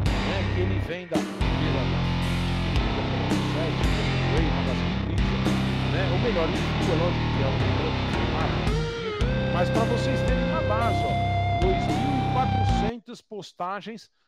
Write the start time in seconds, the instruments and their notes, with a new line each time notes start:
0.06 fingered electric bass C1, distorted electric guitar C2 G2, kick, crash
0.33 fingered electric bass C1, distorted electric guitar C2 G2
1.14 snare, open hi-hat
1.40 fingered electric bass F1, distorted electric guitar F2 C3 F3, kick
2.22 open hi-hat
2.76 fingered electric bass C1, distorted electric guitar C2 G2 C3, kick
3.30 snare, open hi-hat
3.83 fingered electric bass F1, distorted electric guitar F2 C3 F3, kick, crash
4.37 kick
4.66 snare
4.91 fingered electric bass C1, distorted electric guitar C2 G2
5.17 fingered electric bass C1, distorted electric guitar C2 G2 C3, kick
5.45 snare, open hi-hat
6.25 fingered electric bass G1, distorted electric guitar G2 D3
6.52 fingered electric bass D#1, distorted electric guitar D#2 A#2 D#3, snare
6.81 snare
7.34 high tom
7.59 fingered electric bass C1, distorted electric guitar C2 G2 C3, mid tom
8.13 fingered electric bass D#1, distorted electric guitar D#2 A#2 D#3, floor tom
8.41 floor tom
8.67 lead electric guitar A#4, kick, crash
9.11 lead electric guitar G#4
9.20 fingered electric bass C1, distorted electric guitar C2 G2 C3, lead electric guitar C5, kick
9.74 snare, open hi-hat
10.28 fingered electric bass A#1, distorted electric guitar A#2 F3, kick
10.54 fingered electric bass C1, distorted electric guitar C2 G2
10.81 lead electric guitar F5, open hi-hat
11.09 fingered electric bass C1, distorted electric guitar C2 G2
11.61 fingered electric bass C1, distorted electric guitar C2 G2 C3, kick
11.88 lead electric guitar G5, snare, open hi-hat
12.43 fingered electric bass C1, distorted electric guitar C2 G2
12.69 fingered electric bass A#1, distorted electric guitar A#2 F3 A#3, kick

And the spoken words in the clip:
né? Que ele venda pela Dafit, que ele venda pela Elo7, pela Enjoei, Magazine Luiza, né? O melhor envio, é lógico que é um outro formato de envio, mas para vocês terem uma base, ó, 2.400 postagens